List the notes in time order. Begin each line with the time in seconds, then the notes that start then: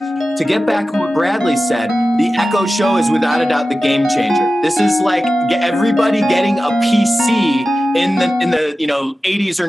Already playing: C#4 C#5 F#5
0.21 D#5
0.45 D#4 D#5
0.94 C#4 D#5
1.41 B3 F5
1.89 A#3 F#5
2.37 G#3 A#5
2.83 A#3 G#5
3.31 B3 D#5 F#5
3.82 C#4 D#5
4.05 F#5
4.30 F4 G#5
4.76 D#4 F#5
5.24 B3 F5
5.73 C#4
5.97 D#5
6.22 B3 C#5 G#5
6.69 A#3 F5
7.19 B3 A#5
7.66 C#4 G#5
8.17 B3 F#5